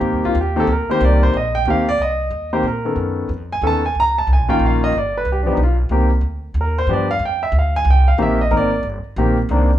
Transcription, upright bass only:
X:1
M:3/4
L:1/8
Q:"Swing" 1/4=184
K:Cm
V:1 name="Upright bass" clef=bass
(3G,, E,, C,, E,,2 D,, z | C,,2 B,,,2 D,,2 | C,,2 E,,2 B,,2 | ^F,,2 =F,,2 ^D,,2 |
_D,,2 (3C,, B,,, A,,, B,,,2 | G,,,2 C,,2 =B,,,2 | C,,2 D,,2 E,,2 | G,,2 F,,2 D,,2 |
C,,2 B,,,2 A,,,2 | G,,, z B,,,2 C,,2 |]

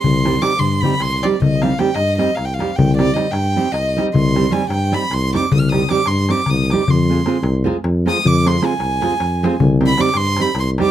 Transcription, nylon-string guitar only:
X:1
M:7/8
L:1/8
Q:1/4=154
K:Cm
V:1 name="Nylon-string guitar"
z [G,CEG] [G,CEG] z [G,CEG] z [G,CEG] | z [G,CEG] [G,CEG] z [G,CEG] z [G,CEG] | z [G,CEG] [G,CEG] z [G,CEG] z [G,CEG] | z [G,CEG] [G,CEG] z [G,CEG] z [G,CEG] |
z [G,CEG] [G,CEG] z [G,CEG] z [G,CEG] | z [A,CFA] [A,CFA] z [A,CFA] z [A,CFA] | z [A,CFA] [A,CFA] z [A,CFA] z [A,CFA] | z [G,CEG] [G,CEG] z [G,CEG] z [G,CEG] |]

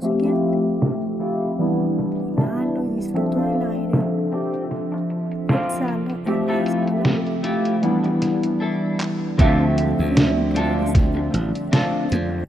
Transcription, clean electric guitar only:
X:1
M:4/4
L:1/16
Q:"Swing 16ths" 1/4=77
K:Ddor
V:1 name="Clean electric guitar"
z [A,EFG]2 z3 [A,EFG]2 z4 [DEA]2 z2 | z [CDF]2 z3 [CDG]2 z4 [CDF]2 z2 | z [A,EFA]2 z3 [A,EFG]2 z4 [DEA]2 z2 | [CDFA] z4 z [CDFA]2 z4 [CDFA]2 z2 |]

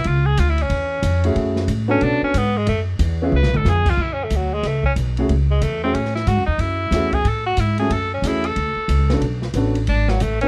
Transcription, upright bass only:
X:1
M:4/4
L:1/8
Q:"Swing" 1/4=183
K:F#m
V:1 name="Upright bass" clef=bass
C,,2 D,,2 E,,2 ^E,,2 | F,,2 A,,2 B,, z G,,2 | F,,2 E,,2 (3C,, B,,, G,,, ^E,,2 | F,,2 D,,2 C,,2 B,,,2 |
C,,2 E,,2 A,,2 (3G,, F,, E,, | F,,2 E,,2 A,,2 G,,2 | F,,2 E,,2 D,, z C,,2 | B,,,2 A,,,2 G,,,2 A,,,2 |]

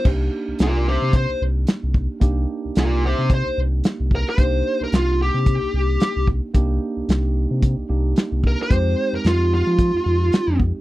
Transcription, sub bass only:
X:1
M:4/4
L:1/16
Q:"Swing 16ths" 1/4=111
K:Cm
V:1 name="Sub bass" clef=bass
C,,2 z C,, C,,3 C,2 C,, C,,2 z C,,2 z | C,,2 z C,, C,,3 C,2 C,, C,,2 z C,,2 z | C,,2 z C,, C,,3 C,2 C,, C,,2 z C,,2 z | C,,2 z C,, C,,3 C,2 C,, C,,2 z C,,2 z |
F,,2 z F,, F,,3 F,2 F,, F,,2 z F,,2 z |]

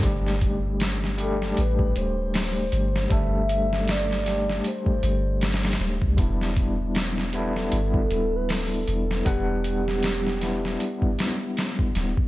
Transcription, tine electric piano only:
X:1
M:4/4
L:1/8
Q:"Swing 16ths" 1/4=78
K:G
V:1 name="Tine electric piano"
[G,A,DG]3 [G,A,DG]4- [G,A,DG] | [G,A,DA]3 [G,A,DG]4- [G,A,DG] | [G,B,DE]3 [G,B,DE]4- [G,B,DE] | [G,B,Df]3 [G,B,DE]4- [G,B,DE] |]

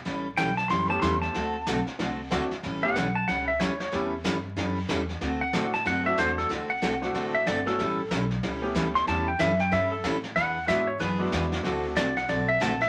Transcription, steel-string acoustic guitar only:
X:1
M:4/4
L:1/8
Q:"Swing" 1/4=186
K:D
V:1 name="Steel-string acoustic guitar"
[E,G,CEA] z [E,G,CEA] z [E,G,CEA] z [E,G,CEA] z | [D,A,=CFA] z [D,A,CFA] z [D,A,CFA] z [D,A,CFA] z | [E,G,CEA] z [E,G,CEA] z [E,G,CEA] z [E,G,CEA] z | [E,G,CEA] z [E,G,CEA] z [E,G,CEA] z [E,G,CEA] z |
[D,A,=CFA] z [D,A,CFA] z [D,A,CFA] z [D,A,CFA] z | [D,A,=CFA] z [D,A,CFA] z [D,A,CFA] z [D,A,CFA] z | [E,G,CEA] z [E,G,CEA] z [E,G,CEA] z [E,G,CEA] z | [E,G,CEA] z [E,G,CEA] z [E,G,CEA] z [E,G,CEA] z |
[E,B,D^G] z [E,B,DG] z [E,B,DG] z [E,B,DG] z | [D,A,=CFA] z [D,A,CFA] z [D,A,CFA] z [D,A,CFA] z |]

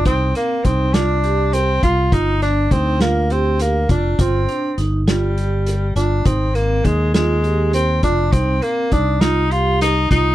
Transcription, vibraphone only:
X:1
M:7/8
L:1/8
Q:1/4=102
K:Gphr
V:1 name="Vibraphone"
E C E F G2 F | F D E F G2 F | F D E F G2 F | E C E F G2 F |
E C E F G2 F |]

